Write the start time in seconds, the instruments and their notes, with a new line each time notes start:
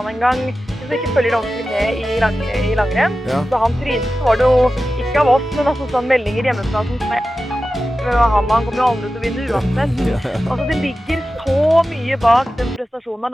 Already playing: upright bass E2, steel-string acoustic guitar E3 B3 D4 G#4
0.31 upright bass G#2, steel-string acoustic guitar E3 B3 D4 G#4, snare, hi-hat pedal, ride
0.55 ride
0.68 upright bass A2, steel-string acoustic guitar C#3 E3 A3 C#4 A4, ride
0.92 fiddle E4, electric slide guitar B4
1.05 upright bass F#2, steel-string acoustic guitar C#3 E3 A3 C#4 A4, snare, hi-hat pedal, ride
1.28 fiddle A4, electric slide guitar C#5, snare, ride
1.42 upright bass E2, steel-string acoustic guitar C#3 E3 A3 C#4 A4, fiddle A4, electric slide guitar E5, ride
1.65 fiddle C#5, electric slide guitar F#5
1.79 upright bass C#2, steel-string acoustic guitar C#3 E3 A3 C#4 A4, snare, hi-hat pedal, ride
2.03 fiddle A4, electric slide guitar E5, ride
2.16 upright bass F#1, steel-string acoustic guitar C#3 F#3 A3 C#4 G#4, ride
2.40 fiddle A4, electric slide guitar C#5
2.54 upright bass G#1, steel-string acoustic guitar C#3 F#3 A3 C#4 G#4, fiddle G#4, electric slide guitar B4, snare, hi-hat pedal, ride
2.78 fiddle F#4, electric slide guitar A4, ride
2.90 upright bass A1, steel-string acoustic guitar C#3 F#3 A3 C#4 G#4, ride
3.28 upright bass G#1, steel-string acoustic guitar C#3 F#3 A3 C#4 G#4, snare, hi-hat pedal, ride
3.52 ride
3.65 upright bass E1, steel-string acoustic guitar E3 B3 E4 G#4, ride
3.89 fiddle E4, electric slide guitar B4
4.02 upright bass F#1, steel-string acoustic guitar E3 B3 E4 G#4, snare, hi-hat pedal, ride
4.26 fiddle G#4, electric slide guitar C#5, ride
4.39 upright bass G#1, steel-string acoustic guitar E3 B3 E4 G#4, fiddle B4, electric slide guitar E5, ride
4.57 fiddle G#4, electric slide guitar B4
4.63 fiddle G#4, electric slide guitar C#5
4.77 upright bass B1, steel-string acoustic guitar E3 B3 E4 G#4, fiddle E4, electric slide guitar B4, snare, hi-hat pedal, ride
5.01 fiddle F#4, electric slide guitar B4
5.14 upright bass A1, steel-string acoustic guitar C#3 E3 A3 C#4 A4, fiddle E4, electric slide guitar A4, ride
5.51 upright bass C#2, steel-string acoustic guitar C#3 E3 A3 C#4 A4, snare, hi-hat pedal, ride
5.75 ride
5.86 upright bass E2, steel-string acoustic guitar C#3 E3 A3 C#4 A4, fiddle D#4, electric slide guitar G#4, ride
6.26 upright bass G#2, steel-string acoustic guitar C#3 E3 A3 C#4 A4, hi-hat pedal
6.39 mid tom
6.51 snare
6.63 upright bass F#2, steel-string acoustic guitar C#3 E3 A3 C#4 F#4, kick, snare, crash
6.87 kick
7.00 upright bass E2, steel-string acoustic guitar C#3 E3 A3 C#4 F#4, electric slide guitar G#5, hi-hat pedal, ride
7.24 electric slide guitar F5, ride
7.37 upright bass C#2, steel-string acoustic guitar C#3 E3 A3 C#4 F#4, electric slide guitar F#5, ride
7.51 electric slide guitar G#5
7.62 electric slide guitar F#5
7.74 upright bass B1, steel-string acoustic guitar C#3 E3 A3 C#4 F#4, electric slide guitar E5, hi-hat pedal, ride
7.99 electric slide guitar C#5, ride
8.11 upright bass A1, steel-string acoustic guitar C#3 E3 A3 C#4 G#4, electric slide guitar B4, ride
8.35 electric slide guitar A4
8.48 upright bass B1, steel-string acoustic guitar C#3 E3 A3 C#4 G#4, electric slide guitar G#4, hi-hat pedal, ride
8.72 electric slide guitar G#4, muted upright bass stroke, snare, ride
8.86 upright bass A1, steel-string acoustic guitar C#3 E3 A3 C#4 G#4, ride
9.23 upright bass C#2, steel-string acoustic guitar C#3 E3 A3 C#4 G#4, hi-hat pedal, ride
9.47 snare, ride
9.60 upright bass B1, steel-string acoustic guitar B2 F#3 A3 D#4 F#4, ride
9.97 upright bass A1, steel-string acoustic guitar B2 F#3 A3 D#4 F#4, hi-hat pedal, ride
10.21 muted upright bass stroke, ride
10.34 upright bass B1, steel-string acoustic guitar B2 F#3 A3 D#4 F#4, ride
10.58 electric slide guitar D#5
10.71 upright bass F#2, steel-string acoustic guitar B2 F#3 A3 D#4 F#4, electric slide guitar F#5, hi-hat pedal, ride
10.96 ride
11.09 upright bass E2, steel-string acoustic guitar E3 B3 D4 G#4, electric slide guitar E5, ride
11.33 muted upright bass stroke
11.47 upright bass F#2, steel-string acoustic guitar E3 B3 D4 G#4, hi-hat pedal, ride
11.70 ride
11.83 upright bass G#2, steel-string acoustic guitar E3 B3 D4 G#4, ride
12.20 upright bass E2, steel-string acoustic guitar E3 B3 D4 G#4, hi-hat pedal, mid tom
12.34 snare
12.46 mid tom
12.58 upright bass F#2, steel-string acoustic guitar C#3 E3 A3 C#4 F#4, kick, crash